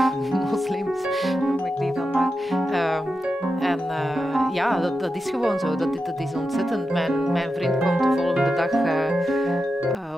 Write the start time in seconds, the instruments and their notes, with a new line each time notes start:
Already playing: marimba G#5
0.13 marimba G#4
0.31 bass clarinet F#3, grand piano C#4, marimba F#5
0.50 marimba G#4
0.68 marimba G#5
0.87 grand piano F#4
1.04 marimba C#5, grand piano C#5
1.23 bass clarinet F#3, grand piano C4
1.41 bass clarinet C#4, marimba G#4
1.59 marimba F#5
1.77 bass clarinet C#3, marimba G#4
1.96 grand piano C#4, marimba C#5
2.14 bass clarinet C4, marimba G#5
2.32 marimba G#4
2.51 bass clarinet F#3, grand piano C#4, marimba F#5
2.69 marimba G#4
2.87 marimba G#5
3.06 grand piano F#4
3.24 marimba C#5, grand piano C#5
3.42 bass clarinet F#3, grand piano C4, marimba C6
3.60 bass clarinet C#4, marimba G#4
3.79 marimba F#5
3.97 bass clarinet C#3, marimba G#4
4.15 grand piano C#4, marimba C#5
4.34 bass clarinet C4, marimba G#5
4.52 marimba G#4
4.70 bass clarinet F#3, grand piano C#4, marimba F#5
4.88 marimba G#4
5.07 marimba G#5
5.25 grand piano F#4
5.43 marimba C#5, grand piano C#5
5.61 bass clarinet F#3, grand piano C4, marimba C6
5.80 bass clarinet C#4, marimba G#4
5.98 marimba F#5
6.16 bass clarinet C#3, marimba G#4
6.35 grand piano C#4, marimba C#5
6.53 bass clarinet A#3, grand piano C#4, alto flute C#5, marimba F5
6.72 marimba G#4
6.90 bass clarinet F3, grand piano C5, marimba C#5
7.08 grand piano C#4, marimba G#4
7.26 bass clarinet F3, marimba F5
7.45 marimba G#4
7.63 bass clarinet C3, grand piano F4, marimba C5
7.81 bass clarinet F3, grand piano C5, marimba G#5
7.99 bass clarinet C4, grand piano C4, marimba G#4
8.18 marimba C#5
8.36 bass clarinet C#3, grand piano F4, marimba G#4
8.55 marimba C5
8.73 bass clarinet A#3, grand piano C#4, marimba F5
8.91 marimba G#4
9.09 bass clarinet F3, grand piano C5, marimba C#5
9.28 grand piano C#4, marimba G#4
9.46 bass clarinet F3, marimba F5
9.64 marimba G#4
9.83 bass clarinet C3, grand piano F4, marimba C5